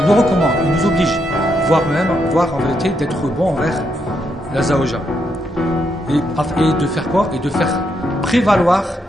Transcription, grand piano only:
0.08 0.30 B1 medium
0.08 0.30 B2 medium
0.08 0.30 D#3 medium
0.08 0.30 F#3 medium
0.08 0.30 B3 medium
0.08 0.30 F#4 medium
0.40 0.46 C#2 soft
0.47 0.53 D2 medium
0.51 0.58 D#2 medium
0.51 1.27 D3 medium
0.56 1.28 E2 medium
0.56 1.28 E3 medium
0.56 1.28 G3 medium
0.56 1.29 B3 medium
0.56 1.30 E4 medium
1.30 2.04 B1 medium
1.30 2.04 B2 medium
1.30 2.03 D3 medium
1.30 2.04 G3 medium
1.30 2.05 B3 medium
1.34 2.05 E4 medium
2.08 2.29 E2 medium
2.08 2.29 D3 medium
2.08 2.29 E3 medium
2.08 2.29 G3 medium
2.08 2.29 B3 medium
2.08 2.30 E4 medium
2.58 2.80 B1 medium
2.58 2.80 B2 medium
2.58 2.80 D3 medium
2.58 2.79 A3 medium
2.58 2.80 B3 medium
2.58 2.80 F#4 medium
3.07 3.29 F#1 medium
3.07 3.29 F#2 medium
3.07 3.29 D3 soft
3.07 3.29 A3 soft
3.07 3.29 B3 soft
3.07 3.29 F#4 medium
3.56 3.79 B1 medium
3.56 3.79 B2 medium
3.56 3.78 D3 medium
3.56 3.78 A3 medium
3.56 3.79 B3 medium
3.56 3.79 F#4 medium
4.06 4.28 F#1 medium
4.06 4.28 F#2 medium
4.06 4.28 D3 soft
4.06 4.28 A3 soft
4.06 4.29 B3 soft
4.06 4.28 F#4 soft
4.38 4.45 C#2 soft
4.45 4.51 D2 medium
4.51 4.58 D#2 medium
4.58 4.79 E2 medium
4.58 4.79 E3 medium
4.58 4.79 F#3 medium
4.58 4.79 B3 medium
4.58 4.79 F#4 medium
5.08 5.28 B1 medium
5.08 5.28 B2 medium
5.08 5.28 E3 medium
5.08 5.29 F#3 soft
5.08 5.29 B3 soft
5.08 5.29 F#4 medium
5.56 5.78 E2 medium
5.56 5.78 E3 medium
5.56 5.77 F#3 medium
5.56 5.78 B3 medium
5.56 5.78 F#4 medium
6.07 6.28 B1 medium
6.07 6.28 B2 medium
6.07 6.27 E3 medium
6.07 6.27 F#3 soft
6.07 6.28 B3 soft
6.07 6.28 F#4 medium
6.38 6.44 D#2 medium
6.44 6.50 E2 medium
6.51 6.57 F2 medium
6.56 6.77 F#2 medium
6.56 6.77 E3 medium
6.56 6.77 F#3 medium
6.56 6.77 A#3 medium
6.56 6.77 C#4 medium
6.56 6.77 F#4 medium
7.05 7.26 C#2 medium
7.05 7.26 C#3 medium
7.05 7.26 E3 medium
7.05 7.26 A#3 soft
7.05 7.26 C#4 soft
7.05 7.26 F#4 medium
7.54 7.75 F#2 medium
7.54 7.75 E3 medium
7.54 7.75 F#3 medium
7.54 7.75 A#3 medium
7.54 7.75 C#4 medium
7.54 7.75 F#4 medium
8.03 8.24 C#2 medium
8.03 8.24 C#3 medium
8.03 8.24 E3 soft
8.03 8.24 A#3 soft
8.03 8.24 C#4 soft
8.03 8.24 F#4 medium
8.53 8.62 B1 medium
8.53 8.62 B2 medium
8.53 8.62 D#3 medium
8.53 8.62 F#3 medium
8.53 8.62 B3 medium
8.53 8.62 F#4 medium

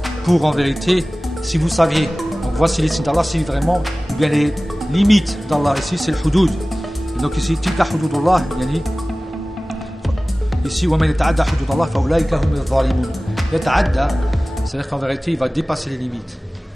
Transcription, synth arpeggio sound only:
0.05 0.13 B3 medium
0.18 0.24 A4 medium
0.52 0.60 A3 medium
0.76 0.81 A3 medium
1.24 1.32 B3 medium
1.37 1.43 A4 medium
1.71 1.77 A3 loud
1.95 1.98 G3 loud
2.08 2.12 E3 medium
2.19 2.27 E4 loud
2.32 2.36 G3 loud
2.43 2.51 B3 medium
2.56 2.62 A4 medium
2.90 2.98 A3 medium
3.14 3.19 A3 medium
3.62 3.70 B3 medium
3.75 3.81 A4 medium
4.09 4.17 A3 medium
4.33 4.39 A3 medium
4.81 4.89 B3 medium
4.94 5.00 A4 medium
5.29 5.36 A3 medium
5.52 5.58 A3 medium
6.00 6.08 B3 medium
6.13 6.20 A4 medium
6.48 6.55 A3 medium
6.71 6.77 A3 medium
7.19 7.27 B3 medium
7.32 7.39 A4 medium
7.67 7.74 A3 medium
7.90 7.96 A3 medium
8.38 8.46 B3 medium
8.51 8.58 A4 medium
8.86 8.94 A3 medium
9.09 9.15 A3 medium
9.33 9.39 A3 medium
9.57 9.62 A3 medium
9.70 9.73 A3 loud
9.81 9.86 A3 medium
10.05 10.10 A3 medium
10.52 10.60 B3 medium
10.65 10.72 A4 medium
11.00 11.08 A3 medium
11.24 11.29 A3 medium
11.71 11.79 B3 medium
11.84 11.91 A4 medium
12.19 12.27 A3 medium
12.43 12.48 A3 medium
12.90 12.98 B3 medium
13.03 13.10 A4 medium
13.38 13.46 A3 medium
13.62 13.67 A3 medium
14.10 14.17 B3 medium
14.22 14.29 A4 medium
14.57 14.65 A3 medium

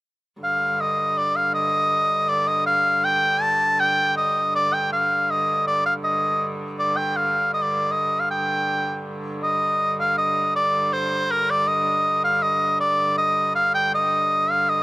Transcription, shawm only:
0.43 0.82 F5 medium
0.80 1.19 D#5 medium
1.17 1.37 D5 medium
1.36 1.53 F5 medium
1.54 2.30 D#5 medium
2.29 2.49 D5 medium
2.47 2.66 D#5 medium
2.66 3.06 F5 medium
3.04 3.43 G5 medium
3.42 3.81 A5 loud
3.80 4.16 G5 medium
4.16 4.51 D#5 medium
4.55 4.75 D5 medium
4.73 4.92 G5 medium
4.93 5.32 F5 medium
5.30 5.66 D#5 medium
5.67 5.84 D5 medium
5.86 5.94 F5 medium
6.04 6.48 D#5 medium
6.79 6.98 D5 medium
6.97 7.17 G5 medium
7.16 7.53 F5 medium
7.54 7.63 D#5 medium
7.62 7.93 D5 medium
7.91 8.21 D#5 medium
8.19 8.29 F5 medium
8.30 9.00 G5 medium
9.43 9.94 D#5 medium
10.00 10.16 F5 medium
10.18 10.52 D#5 medium
10.56 10.94 D5 medium
10.93 11.32 C5 medium
11.31 11.52 A#4 medium
11.50 11.69 D5 medium
11.67 12.23 D#5 medium
12.24 12.44 F5 medium
12.42 12.79 D#5 medium
12.80 13.14 D5 medium
13.18 13.52 D#5 medium
13.55 13.72 F5 medium
13.74 13.91 G5 medium
13.94 14.51 D#5 medium
14.50 14.71 F5 medium
14.69 14.83 D#5 medium

